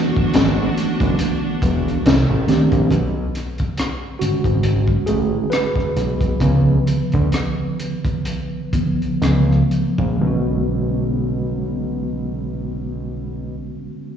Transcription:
Already playing: E3 A3 B3 D4 F#4
0.16 G#1, kick
0.34 G#1, snare, closed hi-hat
0.77 closed hi-hat
1.00 F#1, kick, closed hi-hat
1.19 closed hi-hat
1.62 E1, kick, closed hi-hat
1.88 closed hi-hat
2.05 C2 D#3, snare, closed hi-hat
2.30 A1
2.47 D#3 A3 C4 D4 G4, snare, closed hi-hat
2.72 A#1, kick, closed hi-hat
2.91 B1, kick, closed hi-hat
3.35 cross-stick, closed hi-hat
3.58 kick, closed hi-hat
3.77 cross-stick, closed hi-hat
4.19 G#1 D3 G#3 C#4 F#4, closed hi-hat
4.44 G#1, kick, closed hi-hat
4.63 closed hi-hat
4.88 kick
5.06 A1 G#4, closed hi-hat
5.50 B4, cross-stick, closed hi-hat
5.76 kick, cross-stick
5.96 B1, cross-stick, closed hi-hat
6.21 kick, closed hi-hat
6.40 C#2 D3 F3 B3, kick, closed hi-hat
6.87 closed hi-hat
7.12 D2, kick, closed hi-hat
7.32 cross-stick, closed hi-hat
7.79 closed hi-hat
8.05 kick, closed hi-hat
8.25 closed hi-hat
8.73 D3 F3 B3, kick, closed hi-hat
9.02 closed hi-hat
9.21 C#2 F3 A3 B3, cross-stick, closed hi-hat
9.51 cross-stick
9.71 closed hi-hat
9.98 A#1, kick
10.16 D3 G#3
10.21 B1 B3 C#4
10.27 F#4

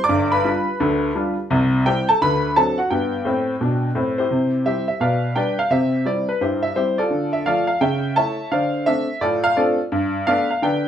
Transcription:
0.04 D5 D6
0.09 G1 G2
0.32 B4 B5
0.45 G3 D4 F4
0.80 D2 D3
1.15 G3 D4 F4
1.50 C2 C3
1.86 G3 C4 E4 G4 G5
2.09 A4 A5
2.21 D2 D3 B4 B5
2.56 F#3 C4 D4 A4 A5
2.78 F#4 F#5
2.90 G2 B3 G4 G5
3.25 A2 C4
3.61 B2 D4
3.95 A2 C4
4.18 E4 G4 C5
4.31 C3
4.65 G3 C4 E4 G4 C5 E5
4.88 E5
5.00 B2 B4 D5 F5
5.36 G3 D4 G4 B4 D5 G5
5.59 F5
5.70 C3 G4 C5 E5
6.05 G3 C4 E4 D5
6.29 B4
6.41 G2 E4 G4 C5
6.63 E5
6.76 G3 C4 E4 G4 C5
6.98 F4 A4 D5
7.10 D3
7.33 E5
7.46 F3 A3 F4 A4 D5 F5
7.67 F5
7.81 C#3 C#5 E5 G5
8.16 A3 E4 C#5 E5 A5
8.51 D3 C5 D5 F5
8.86 A3 C4 D4 E5
9.21 A2 F4 A4 D5
9.44 F5
9.56 A3 C4 D4 F4 A4 D5
9.92 G2
10.27 A3 B3 D4 B4 D5 F5
10.51 F5
10.62 D3 B4 D5 G5

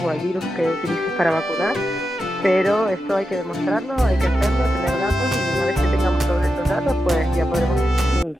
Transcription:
Already playing: C3 F3 C4 F4
0.00 A4
0.19 C4 F4 A4
0.41 C3 G3 B3 D4 G4
0.64 B3 D4 G4 A4
0.85 C3 G3 B3 D4 G4
1.08 B3 D4 G4
1.30 G3 B3 D4 G4 D5
1.53 B3 D4 G4
1.74 C3 G3 B3 D4 G4 B4
1.97 B3 D4 G4
2.19 C3 F3 C4 D4 A4
2.42 C4 D4 A4
2.65 C3 F3 C4 D4 A4
2.88 C4 D4 A4
3.09 F3 C4 D4 A4
3.32 C4 D4 A4
3.53 C3 F3 C4 D4 A4
3.76 C4 D4 A4
3.98 C2 C3 G3 C4 E4 G4, cajon bass, shaker
4.20 C4 E4 G4 A4, cajon bass, shaker
4.27 B4
4.35 A4
4.42 C3 G3 C4 E4 G4, cajon bass, cajon slap, clap, shaker
4.65 C4 E4 G4, cajon bass
4.77 shaker
4.87 C3 G3 C4 E4 G4 C5, cajon bass, shaker
5.10 G2 C4 E4 G4, shaker
5.31 C3 G3 C4 E4 G4, cajon bass, cajon slap, clap, shaker
5.44 shaker
5.54 C4 E4 G4, cajon bass, shaker
5.76 C2 C3 F3 C4 D4 F4 A4, cajon bass, shaker
5.98 C4 F4 A4, cajon bass, shaker
6.20 C3 F3 C4 F4 A4, cajon bass, cajon slap, clap, shaker
6.43 C4 F4 A4, cajon bass, shaker
6.56 shaker
6.65 C3 F3 C4 F4 A4, cajon bass, shaker
6.87 C2 C4 F4 A4, shaker
7.10 C3 F3 C4 F4 A4, cajon bass, cajon slap, clap, shaker
7.22 shaker
7.32 C4 F4 A4, cajon bass, shaker
7.54 C2 C3 G3 B3 D4 G4, cajon bass, shaker
7.77 B3 D4 G4 A4, cajon bass, shaker
7.99 C3 G3 B3 D4 G4, cajon bass, cajon slap, clap, shaker

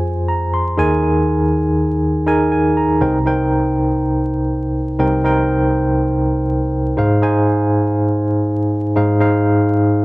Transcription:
Already playing: F2 F4 G#4 C5 G#5
0.28 A#5
0.54 C6
0.77 D#2 D#3 D#4 G#4 A#4 G#5
2.27 D#4 G#4 A#4 G#5
2.52 G#5
2.77 A#5
3.01 C2 C3 D#4 A#4 C5 G5
3.26 D#4 A#4 C5 G5
4.99 C2 C3 D#4 A#4 C5 G5
5.24 D#4 A#4 C5 G5
6.97 G#2 D#4 G#4 C5 F5
7.22 D#4 G#4 C5 G#5
8.96 G#2 D#4 G#4 C5 F5
9.20 D#4 G#4 C5 F5

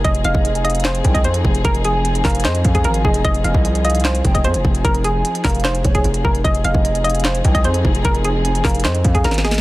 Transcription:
Already playing: C4 D#4 G#4
0.04 F1 F3 D#5, kick, closed hi-hat
0.15 closed hi-hat
0.24 F1 D#5 F5, closed hi-hat
0.35 F1, kick
0.45 closed hi-hat
0.55 closed hi-hat
0.64 D#5 F5, closed hi-hat
0.70 closed hi-hat
0.75 closed hi-hat
0.80 closed hi-hat
0.85 C5, snare, clap, closed hi-hat
0.95 closed hi-hat
1.04 C2 G5, kick, closed hi-hat
1.14 D#5, kick, closed hi-hat
1.24 F2 C5, closed hi-hat
1.34 closed hi-hat
1.45 F1, kick
1.55 closed hi-hat
1.65 F1 A#4, kick, closed hi-hat
1.75 closed hi-hat
1.85 G#4 G#5, closed hi-hat
2.05 closed hi-hat
2.15 closed hi-hat
2.25 F1 A#4 F5, kick, snare, clap, closed hi-hat, open hi-hat
2.30 closed hi-hat
2.35 closed hi-hat
2.40 closed hi-hat
2.45 F2 C5 D#5, snare, clap, closed hi-hat
2.55 closed hi-hat
2.64 F2 F5, kick, closed hi-hat
2.75 G#4, kick, closed hi-hat
2.84 G#1 A#4, closed hi-hat
2.94 closed hi-hat
3.05 F1 G#4 D#5, kick
3.14 closed hi-hat
3.25 F1 D#5, kick, closed hi-hat
3.34 closed hi-hat
3.44 F1 D#5 F5, closed hi-hat
3.54 C2, kick
3.65 closed hi-hat
3.75 closed hi-hat
3.84 D#5 F5, closed hi-hat
3.90 closed hi-hat
3.95 closed hi-hat
4.00 closed hi-hat
4.04 C5, snare, clap, closed hi-hat
4.15 closed hi-hat
4.25 F1 G5, kick, closed hi-hat
4.34 D#5, kick, closed hi-hat
4.44 F2 C5, closed hi-hat
4.54 F1, closed hi-hat
4.65 F1, kick
4.75 closed hi-hat
4.85 F1 A#4, kick, closed hi-hat
4.95 closed hi-hat
5.04 G#4 G#5, closed hi-hat
5.25 closed hi-hat
5.35 closed hi-hat
5.44 F1 A#4 F5, kick, snare, clap, closed hi-hat, open hi-hat
5.50 closed hi-hat
5.55 closed hi-hat
5.60 closed hi-hat
5.64 C5, snare, clap, closed hi-hat
5.75 closed hi-hat
5.84 F1 C#5, kick, closed hi-hat
5.95 G#4, kick, closed hi-hat
6.04 F1, closed hi-hat
6.14 closed hi-hat
6.25 F1 A#4, kick
6.35 closed hi-hat
6.44 F1 F3 C4 D#4 G#4 D#5, kick, closed hi-hat
6.55 closed hi-hat
6.64 F1 D#5 F5, closed hi-hat
6.75 F1, kick
6.85 closed hi-hat
6.95 closed hi-hat
7.04 D#5 F5, closed hi-hat
7.10 closed hi-hat
7.15 closed hi-hat
7.20 closed hi-hat
7.25 C5, snare, clap, closed hi-hat
7.35 closed hi-hat
7.45 C2 G5, kick, closed hi-hat
7.55 D#5, kick, closed hi-hat
7.64 F2 C5, closed hi-hat
7.74 closed hi-hat
7.85 F1, kick
7.95 closed hi-hat
8.05 F1 A#4, kick, closed hi-hat
8.15 closed hi-hat
8.24 G#4 G#5, closed hi-hat
8.45 closed hi-hat
8.55 closed hi-hat
8.65 F1 A#4 F5, kick, snare, clap, closed hi-hat, open hi-hat
8.70 closed hi-hat
8.75 closed hi-hat
8.80 closed hi-hat
8.85 F2 C5 D#5, snare, clap, closed hi-hat
8.95 closed hi-hat
9.04 F2 F5, kick, closed hi-hat
9.15 G#4, kick, closed hi-hat
9.24 G#1 A#4, snare, closed hi-hat
9.31 snare, closed hi-hat
9.38 snare
9.44 G#4 D#5, snare
9.51 snare, closed hi-hat

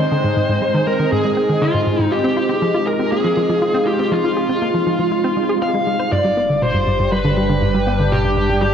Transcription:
Already playing: G#3 C4 D#4 C5 G5
0.12 D3
0.24 G#2
0.37 G#2
0.49 G#2
0.62 G#3
0.74 D#3
0.87 G#3 A#4
1.00 D#3
1.12 G#2 G#4
1.25 G#3
1.37 C4
1.49 D#3
1.62 D3 F4
1.74 G#2
1.87 G#2
1.99 G#2
2.12 F4 G4
2.24 C4
2.30 F4
2.37 F4
2.49 C4
2.62 F3
2.74 F4
2.87 G#4 A#4
2.99 C4
3.12 A#3 G#4
3.24 F3
3.37 F3
3.49 F3
3.62 F4
3.74 C4
3.87 F4 G4
3.99 C4
4.12 F3 F4
4.24 F4
4.37 G#4
4.49 C4
4.62 A#3
4.75 F3
4.87 F3
4.99 F3
5.12 F4
5.24 C4
5.37 G#3
5.49 G#4
5.62 C4 F5
5.74 G#3
5.87 G#3
5.99 C5
6.12 G1 G2 G3 D5
6.24 G3 D4
6.30 G4
6.37 B3
6.46 D3 G5
6.62 B2 C5
6.74 G2
6.87 G2
6.99 G2
7.12 G3 B4
7.24 D3
7.37 G3
7.49 D3
7.62 G2
7.74 G3
7.87 B3
8.00 D3
8.12 B2 G4
8.25 G2
8.37 G2
8.50 G2
8.62 G3 G4

